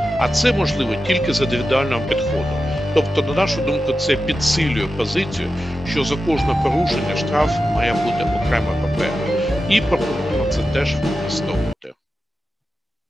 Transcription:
Already playing: electric slide guitar F5
0.02 fingered electric bass G#1, overdriven electric guitar G#2
0.09 electric slide guitar E5
0.19 fingered electric bass D1, overdriven electric guitar D2, electric slide guitar D5
0.70 fingered electric bass G1, overdriven electric guitar G2
1.06 electric slide guitar C5
1.21 fingered electric bass A1, overdriven electric guitar A2, electric slide guitar D5
1.56 fingered electric bass G1, overdriven electric guitar G2
2.07 fingered electric bass G#1, overdriven electric guitar G#2, electric slide guitar C5
2.25 fingered electric bass D1, overdriven electric guitar D2, electric slide guitar D5
2.77 fingered electric bass G1, overdriven electric guitar G2
3.29 fingered electric bass A1, overdriven electric guitar A2
3.58 electric slide guitar C5
3.62 fingered electric bass G1, overdriven electric guitar G2
4.13 fingered electric bass G#1, overdriven electric guitar G#2
4.30 fingered electric bass D1, overdriven electric guitar D2
4.83 fingered electric bass G1, overdriven electric guitar G2
5.34 fingered electric bass F1, overdriven electric guitar F2
5.85 fingered electric bass A1, overdriven electric guitar A2
6.38 fingered electric bass D1, overdriven electric guitar D2, electric slide guitar G5, kick, open hi-hat
6.71 electric slide guitar F5
6.89 fingered electric bass G1, overdriven electric guitar G2, electric slide guitar D5, snare, open hi-hat
7.39 fingered electric bass A1, overdriven electric guitar A2, electric slide guitar F5, kick, open hi-hat
7.75 fingered electric bass G1, overdriven electric guitar G2, kick
7.93 electric slide guitar F5, snare, open hi-hat
8.27 fingered electric bass G#1, overdriven electric guitar G#2, kick
8.42 fingered electric bass D1, overdriven electric guitar D2, electric slide guitar D5, kick, open hi-hat
8.96 fingered electric bass G1, overdriven electric guitar G2, snare, open hi-hat
9.27 electric slide guitar C5
9.44 fingered electric bass A1, electric slide guitar D5, kick, open hi-hat
9.49 overdriven electric guitar A2
9.82 fingered electric bass G1, overdriven electric guitar G2, kick
9.98 snare, open hi-hat
10.31 fingered electric bass G#1, overdriven electric guitar G#2, electric slide guitar C5, kick
10.50 fingered electric bass D1, overdriven electric guitar D2, electric slide guitar D5, kick, open hi-hat
11.02 fingered electric bass G1, overdriven electric guitar G2, snare, open hi-hat
11.53 fingered electric bass A1, overdriven electric guitar A2, kick, open hi-hat

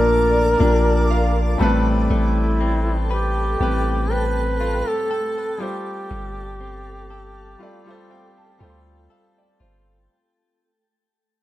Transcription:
Already playing: 808-style bass A#1, grand piano A#2 A#3 D4 A4 A#4, clean electric guitar A#2 A3 D4 F4, duduk A#4, ambient pad D5 A5 D6
0.58 808-style bass A#1, grand piano A#2 A#3 D4, clean electric guitar D4
0.63 grand piano G4
0.70 grand piano A#4
1.10 clean electric guitar F4, grand piano F5
1.58 808-style bass A1, grand piano A2 G3 C4 A5, clean electric guitar A3, ambient pad A4 G5 A5
1.62 grand piano B4
2.10 808-style bass A1, clean electric guitar A3, duduk E4
2.61 clean electric guitar C4
3.11 duduk G4, clean electric guitar B4
3.58 808-style bass A1, grand piano A2 G3 C4, clean electric guitar G4
3.63 grand piano B4
4.11 clean electric guitar C4, duduk B4
4.61 clean electric guitar F4
4.88 clean electric guitar G4, duduk A4
5.11 clean electric guitar A4
5.38 clean electric guitar B4
5.58 grand piano G3 F4 A4, clean electric guitar G3, ambient pad A4 F5
5.62 duduk G4, grand piano C5
6.11 808-style bass G1, clean electric guitar G3
6.60 clean electric guitar C4
7.10 clean electric guitar A4
7.59 grand piano G3 F4 A4 A5, clean electric guitar F4, ambient pad G5
7.63 grand piano D5
7.86 grand piano G3 F4 A4 F5
7.90 grand piano C5
8.10 clean electric guitar C4, synth pluck F5, grand piano G5
8.38 grand piano A5
8.42 synth pluck A5
8.59 808-style bass D2, grand piano G3 F4 A4 G5, clean electric guitar F4
8.63 grand piano C5
8.70 synth pluck C6
9.10 clean electric guitar A4, grand piano F5
9.38 grand piano D5
9.60 808-style bass G1, clean electric guitar F4, grand piano C5

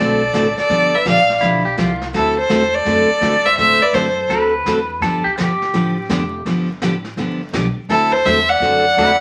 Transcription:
Already playing: fiddle A4 D5
0.00 upright bass B1, steel-string acoustic guitar D3 A3 C4 F#4 A4
0.33 upright bass A1, steel-string acoustic guitar D3 A3 C4 F#4 A4, snare, hi-hat pedal
0.57 fiddle A4 D5, muted upright bass stroke, snare
0.70 upright bass G1, steel-string acoustic guitar D3 F3 B3 D4 G4, brush sweep, snare
0.95 fiddle B4 E5
1.05 upright bass A#1, steel-string acoustic guitar D3 F3 B3 D4 G4, fiddle D5 F5, snare, hi-hat pedal
1.29 snare
1.41 upright bass B1, steel-string acoustic guitar D3 F3 B3 D4 G4, pedal steel guitar E4, brush sweep, snare
1.65 pedal steel guitar G4
1.77 upright bass C2, steel-string acoustic guitar D3 F3 B3 D4 G4, pedal steel guitar F4, snare, hi-hat pedal
2.01 snare
2.13 upright bass D2, steel-string acoustic guitar D3 A3 C4 F#4 A4, fiddle E4 A4, brush sweep, snare
2.38 fiddle A4 C5
2.50 upright bass E2, steel-string acoustic guitar D3 A3 C4 F#4 A4, snare, hi-hat pedal
2.74 fiddle A4 D5
2.85 upright bass F#2, steel-string acoustic guitar D3 A3 C4 F#4 A4, brush sweep, snare
3.21 upright bass G2, steel-string acoustic guitar D3 A3 C4 F#4 A4, snare, hi-hat pedal
3.45 fiddle C5 E5, snare
3.57 upright bass A2, steel-string acoustic guitar D3 A3 C4 F#4 A4, fiddle C5 E5, brush sweep, snare
3.82 fiddle B4 D5, muted upright bass stroke
3.93 upright bass F#2, steel-string acoustic guitar D3 A3 C4 F#4 A4, fiddle A4 C5, snare, hi-hat pedal
4.29 upright bass D2, steel-string acoustic guitar D3 A3 C4 F#4 A4, pedal steel guitar B4, brush sweep, snare
4.65 upright bass E2, steel-string acoustic guitar D3 A3 C4 F#4 A4, snare, hi-hat pedal
5.00 upright bass G2, steel-string acoustic guitar D3 F3 B3 D4 G4, pedal steel guitar A4, brush sweep, snare
5.24 pedal steel guitar G4, muted upright bass stroke, kick
5.38 upright bass G1, steel-string acoustic guitar D3 F3 B3 D4 G4, pedal steel guitar G4, snare, hi-hat pedal
5.62 snare
5.74 upright bass A1, steel-string acoustic guitar D3 F3 B3 D4 G4, brush sweep, snare
6.09 upright bass F1, steel-string acoustic guitar D3 F3 B3 D4 G4, snare, hi-hat pedal
6.45 upright bass G1, steel-string acoustic guitar D3 F3 B3 D4 G4, brush sweep, snare
6.82 upright bass A1, steel-string acoustic guitar D3 F3 B3 D4 G4, snare, hi-hat pedal
7.04 snare
7.17 upright bass G1, steel-string acoustic guitar D3 F3 B3 D4 G4, brush sweep, snare
7.53 upright bass B1, steel-string acoustic guitar D3 F3 B3 D4 G4, snare, hi-hat pedal
7.76 muted upright bass stroke
7.89 upright bass D2, steel-string acoustic guitar D3 A3 C4 F#4 A4, fiddle E4 A4, brush sweep, snare
8.12 fiddle A4 C5
8.25 upright bass E2, steel-string acoustic guitar D3 A3 C4 F#4 A4, fiddle C5 E5, snare, hi-hat pedal
8.49 fiddle D5 F#5
8.60 upright bass F#2, steel-string acoustic guitar D3 A3 C4 F#4 A4, brush sweep, snare
8.97 upright bass E2, steel-string acoustic guitar D3 A3 C4 F#4 A4, pedal steel guitar E4, snare, hi-hat pedal

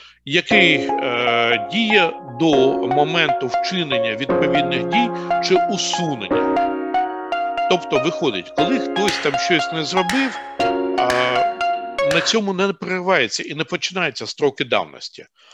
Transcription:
0.51 grand piano C#4 F4 G#4 C5, synth pluck F5
0.89 synth pluck G#5
1.27 synth pluck F5
1.52 synth pluck F5
1.90 synth pluck G#5
2.52 grand piano C#4 F4 F#4 A#4, synth pluck F5
2.91 synth pluck F#5
3.29 synth pluck F5
3.54 synth pluck F5
3.92 synth pluck C#5
4.29 grand piano F3 C#4 F4 G#4 C5
4.55 synth pluck F5
4.93 synth pluck G#5
5.31 synth pluck F5
5.56 synth pluck F5
5.93 synth pluck G#5
6.31 grand piano C#4 D#4 F#4 A#4
6.56 synth pluck F5
6.94 synth pluck F#5
7.32 synth pluck F5
7.57 synth pluck F5
7.95 synth pluck D#5
8.58 grand piano C#4 F4 G#4 C5, synth pluck F5
8.96 synth pluck G#5
9.08 finger snap
9.34 synth pluck F5
9.59 synth pluck F5
9.97 synth pluck G#5
10.09 finger snap
10.59 grand piano C#4 F4 F#4 A#4, synth pluck F5
10.98 synth pluck F#5
11.10 finger snap
11.36 synth pluck F5
11.61 synth pluck F5
11.98 synth pluck C#5
12.11 finger snap

